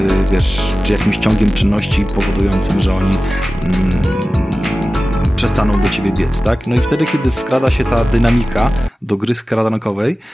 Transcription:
Already playing: F#3 E4 B4 G#5
0.09 F#1 A3 C#4 E4 A4, snare, tambourine
0.27 tambourine
0.40 kick, closed hi-hat, tambourine
0.58 A3 C#4 E4 G#4, closed hi-hat, tambourine
0.60 tambourine
0.66 tambourine
0.70 snare, tambourine
0.80 tambourine
0.88 closed hi-hat, tambourine
0.90 tambourine
0.94 tambourine
0.96 tambourine
0.98 clap, closed hi-hat, tambourine
1.00 A1, tambourine
1.18 closed hi-hat, tambourine
1.30 E1, snare, tambourine
1.48 closed hi-hat, tambourine
1.61 F#1, kick, tambourine
1.79 closed hi-hat, tambourine
1.82 closed hi-hat
1.85 closed hi-hat
1.88 E1 A3 C#4 E4 A4, kick, closed hi-hat, tambourine
2.09 closed hi-hat, tambourine
2.21 clap, closed hi-hat, tambourine
2.40 F#1, kick, closed hi-hat, tambourine
2.52 A3 C#4 E4 A4, tambourine
2.70 A1, snare, closed hi-hat, tambourine
2.82 F#1 A4, kick, closed hi-hat, tambourine, crash
3.01 A3 C#4 E4 G#4
3.13 snare, tambourine
3.31 C#5, closed hi-hat, tambourine
3.43 clap, closed hi-hat, tambourine
3.61 tambourine
3.73 E1, snare, tambourine
3.91 closed hi-hat, tambourine
4.04 F#2 B4, kick, closed hi-hat, tambourine
4.22 closed hi-hat, tambourine
4.34 A3 C#4 E4 A4, kick, tambourine
4.52 A1, closed hi-hat, tambourine
4.64 clap, closed hi-hat, tambourine
4.82 closed hi-hat, tambourine
4.95 F#1 A3 C#4 E4 A4, snare, tambourine
5.13 A4, tambourine
5.25 kick, closed hi-hat, tambourine
5.43 A3 C#4 E4 G#4, tambourine
5.55 snare, tambourine
5.73 F#4, closed hi-hat, tambourine
5.86 A1, clap, closed hi-hat, tambourine
6.04 tambourine
6.16 E1, tambourine
6.34 closed hi-hat, tambourine
6.46 kick, closed hi-hat, tambourine
6.64 closed hi-hat, tambourine
6.76 A3 C#4 E4 A4 B4, kick, tambourine
6.95 closed hi-hat, tambourine
7.07 clap, closed hi-hat, tambourine
7.25 kick, closed hi-hat, tambourine
7.37 A3 C#4 E4 A4, tambourine
7.55 snare, tambourine
7.67 F#1, kick, closed hi-hat, tambourine
7.85 A3 C#4 E4 G#4, tambourine
7.97 snare, tambourine
8.15 closed hi-hat, tambourine
8.28 clap, closed hi-hat, tambourine
8.46 tambourine
8.58 E1, snare, tambourine
8.76 closed hi-hat, tambourine

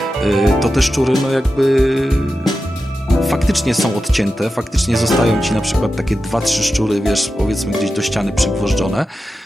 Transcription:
Already playing: G3 C4 D4 E4 A4 G5 C6 D6
0.00 E4 B4
0.13 C2 A4 D5, closed hi-hat
0.32 A2 G4 C5, closed hi-hat
0.44 D2 C4 D4 F4 E5 E6, kick, closed hi-hat
0.49 E4 A4
0.66 closed hi-hat
0.79 kick, closed hi-hat
0.97 closed hi-hat
1.14 snare
1.29 closed hi-hat
1.45 kick, closed hi-hat
1.62 closed hi-hat
1.78 kick, closed hi-hat
1.96 muted fingered electric bass stroke, closed hi-hat
2.10 E2, kick, closed hi-hat
2.28 closed hi-hat
2.46 snare
2.62 F2, closed hi-hat
2.76 C2, snare, closed hi-hat
2.94 closed hi-hat
3.08 D2 F3 C4 D4, kick, closed hi-hat
3.13 E4 B4
3.29 closed hi-hat
3.43 kick, closed hi-hat
3.61 closed hi-hat
3.78 snare
3.94 closed hi-hat
4.09 kick, closed hi-hat
4.26 closed hi-hat
4.42 closed hi-hat
4.61 muted fingered electric bass stroke, closed hi-hat
4.75 F2, kick, closed hi-hat
4.93 A4 D5, closed hi-hat
5.08 A#1 F3 C4 C#4 D#4 G4 G#4 C5, snare
5.26 G#1 D#4 G#4, closed hi-hat
5.40 G1, snare, open hi-hat
5.59 closed hi-hat
5.74 A1 G3 A3 C4 D4 G4 A4 B4, kick, closed hi-hat
5.93 closed hi-hat
6.07 kick, closed hi-hat
6.25 closed hi-hat
6.40 E4 C5, cross-stick, closed hi-hat
6.57 closed hi-hat
6.72 kick, closed hi-hat
6.90 cross-stick, closed hi-hat
7.05 G4 E5, kick, closed hi-hat
7.25 muted fingered electric bass stroke, closed hi-hat
7.39 B1, kick, closed hi-hat
7.57 closed hi-hat
7.72 G4 D5, cross-stick, closed hi-hat
7.90 closed hi-hat
8.05 G1, cross-stick, closed hi-hat
8.23 closed hi-hat
8.37 A1 G3 C4 D4 E4 B4 C5 E5, kick, closed hi-hat
8.56 closed hi-hat
8.70 D4 B4, kick, closed hi-hat
8.88 closed hi-hat

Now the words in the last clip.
y, to te szczury no jakby faktycznie są odcięte, faktycznie zostają ci na przykład takie dwa, trzy szczury, wiesz, powiedzmy gdzieś do ściany przygwożdżone,